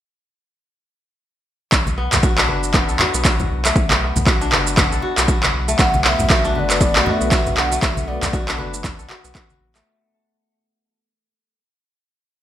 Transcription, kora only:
1.98 B3
2.23 F#4
2.38 D4
2.49 B4
2.74 B3
2.89 A4
2.99 F#4
3.14 B3
3.25 F#4
3.65 A3
4.01 B3
4.26 F#4
4.41 D4
4.52 B4
4.77 B3
4.92 A4
5.03 F#4
5.17 B3
5.28 F#4
5.68 A3
6.04 B3
6.30 F#4
6.44 D4
6.55 B4
6.81 B3
6.95 A4
7.06 F#4
7.21 B3
7.31 F#4
7.72 A3
8.08 B3
8.33 F#4
8.48 D4
8.59 B4
8.84 B3
8.99 A4
9.10 F#4
9.24 B3
9.35 F#4
9.75 A3

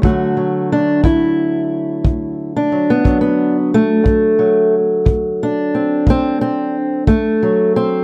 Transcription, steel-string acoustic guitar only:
0.02 D2 D3 F#3 A3 F#4
0.37 F#3
0.72 D4
1.03 D2 E4
2.04 D2
2.56 D4
2.72 F#3
2.90 B3
3.04 D2 F#3
3.21 B3
3.74 A3
4.04 D2
4.39 F#3
5.05 D2
5.43 D4
5.75 C4
6.07 D2 C4
6.41 C4
7.07 D2 A3
7.43 F#3
7.76 C4

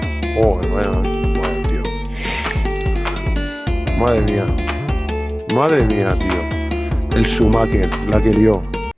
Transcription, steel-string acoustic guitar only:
0.02 E4
0.23 F4
0.63 G4
0.84 A4
1.04 G4
1.35 G4
1.64 A4
1.85 A#4
2.25 A#4
2.46 A4
2.65 G4
2.95 F4
3.16 E4
3.36 D4
3.67 F4
3.87 F4
4.07 G4
4.28 F4
4.58 F4
4.89 G4
5.09 A4
5.50 A4
5.69 G4
5.90 F4
6.20 E4
6.51 E4
6.71 F4
7.11 G4
7.32 A4
7.53 G4
7.83 G4
8.13 A4
8.33 A#4
8.74 A#4

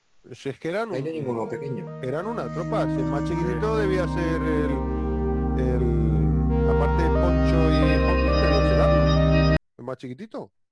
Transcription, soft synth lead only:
1.22 A#4
1.87 D#5
2.96 D5
3.82 C5
4.72 G4
6.49 A#4
7.15 D#5
7.82 C5
8.28 D5
9.16 D#5

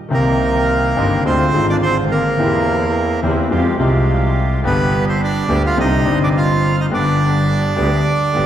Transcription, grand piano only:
0.09 C2 C3 D#3 A#3 C4 G4
0.96 G1 G2 D#3 A#3 C4 G4
1.25 D2 D3 G#3 C4 F4
1.53 G#1 G#2 D3 G#3 C4 F4
2.37 E2 E3 A#3 C4 G4
3.23 E2 E3 A#3 C4 G4
3.50 F2 F3 G#3 C4 G4
3.77 C2 C3 F3 G#3 C4
3.81 G4
4.62 G1 G2 D3 G3 B3 G4
5.49 D2 D3 G3 B3 G4
5.77 C2 C3 D3 G3 C4 D#4
6.03 G1 G2 G3 C4 D4
6.07 D#4
6.89 G1 G2 D3 G3 B3
6.94 G4
7.76 D2 D3 G3 B3 G4
8.33 G1 G2 D3 G3 B3 G4

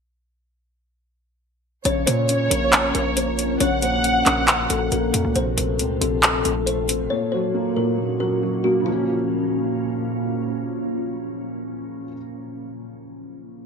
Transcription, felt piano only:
1.85 C#3
2.07 A#3
2.29 C#4
2.51 C#3
2.73 C#3
2.94 A#3
3.17 A#3
3.38 C#4
3.60 C#3
3.82 A#3
4.04 C#4
4.26 C#3
4.48 C#3
4.70 A#3
4.92 A#3
5.13 C#4
5.35 C3
5.58 A3
5.79 C4
6.01 C3
6.23 C3
6.45 A3
6.67 A3
6.89 C4
7.10 A#2
7.33 F#3
7.54 A#3
7.76 A#2
7.98 A#2
8.20 F#3
8.42 F#3
8.64 A#3
8.80 C#3 F3
8.88 A#3 C#4

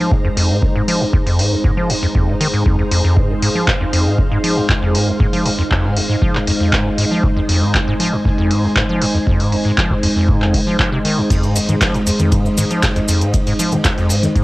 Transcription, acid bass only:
0.00 F3
0.12 F2
0.25 F2
0.37 F2
0.50 G#2
0.63 F2
0.76 G#2
0.88 F3
1.01 F2
1.13 F2
1.26 F2
1.39 G#2
1.52 F2
1.64 G#2
1.77 F3
1.90 F2
2.03 F2
2.15 F2
2.28 G#2
2.40 D#3
2.53 G#2
2.66 F2
2.79 F2
2.91 F2
3.04 F2
3.17 G#2
3.30 F2
3.42 G#2
3.55 F3
3.68 F2
3.81 F2
3.93 F2
4.06 G#2
4.18 F2
4.31 G#2
4.44 F3
4.57 F2
4.69 F2
4.82 F2
4.94 G#2
5.08 F2
5.20 G#2
5.33 F3
5.45 F2
5.59 F2
5.71 F2
5.84 G#2
5.96 F2
6.09 G#2
6.22 F3
6.35 F2
6.47 F2
6.60 F2
6.73 G#2
6.86 F2
6.98 G#2
7.11 F3
7.24 F2
7.37 F2
7.49 F2
7.62 G#2
7.74 F2
7.87 G#2
8.00 F3
8.13 F2
8.25 F2
8.38 F2
8.51 G#2
8.64 F2
8.76 G#2
8.89 F3
9.02 F2
9.15 F2
9.27 F2
9.40 G#2
9.52 F2
9.65 G#2
9.78 F3
9.91 F2
10.03 F2
10.16 F2
10.29 G#2
10.42 F2
10.54 F3
10.67 F3
10.92 C3
11.05 D#3
11.18 F2
11.30 F2
11.43 G#2
11.56 F2
11.69 G#2
11.81 F3
11.94 F2
12.07 F2
12.20 F2
12.32 G#2
12.45 F2
12.57 G#2
12.70 F3
12.83 F2
12.96 F2
13.08 F2
13.21 G#2
13.34 F2
13.47 G#2
13.59 F3
13.72 F2
13.85 F2
13.98 F2
14.10 G#2
14.23 F2
14.35 G#2

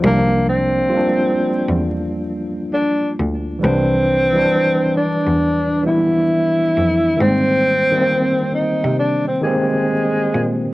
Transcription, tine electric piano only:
0.00 F3 G3 A#3
0.06 D4
0.90 G3 F4
0.94 A#3 D4
3.59 E3 G3 B4
3.65 D4
4.33 E3 G3 B4
4.38 D4
5.83 E3 G3 B3
5.89 E4
7.17 D#3 G3 A#3
7.22 C4
7.92 D#3 G3 A#3
7.97 C4
9.41 D#3 A#3 G4
9.47 C4

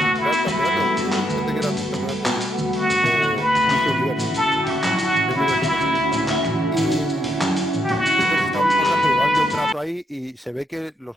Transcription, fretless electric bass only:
0.00 D2
0.47 G2
0.79 G2
1.29 D2
1.61 G1
2.26 B2
2.58 D2
3.05 D2
3.36 D2
3.86 A1
4.18 A1
4.83 F#2
5.15 A1
5.63 D2
5.95 D2
6.45 A1
6.76 A1
7.41 F#2
7.74 A1
8.21 G2
8.53 G2
9.03 D2
9.36 G1

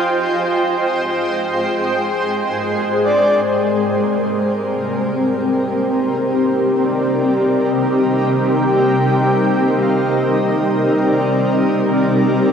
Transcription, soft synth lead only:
3.04 D5
3.45 C5
4.31 A#4
5.15 G4
6.44 C5
6.84 D5
7.71 D#5
8.54 G5
9.82 F5
10.23 D#5
11.07 D5
11.52 D#5
11.93 D5

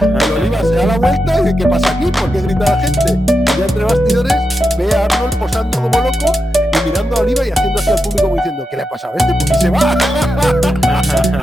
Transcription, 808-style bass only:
Already playing: A1
0.42 A1
1.03 F#1
1.65 F#1
2.05 F#1
2.26 C#2
2.46 F#1
2.56 F#1
2.67 B1
3.69 B1
4.30 B1
4.91 B1
5.32 B1
5.52 B1
5.73 B2
5.93 A1
6.95 A1
7.56 F#1
8.18 F#1
9.20 B1
10.22 B1
10.83 B1

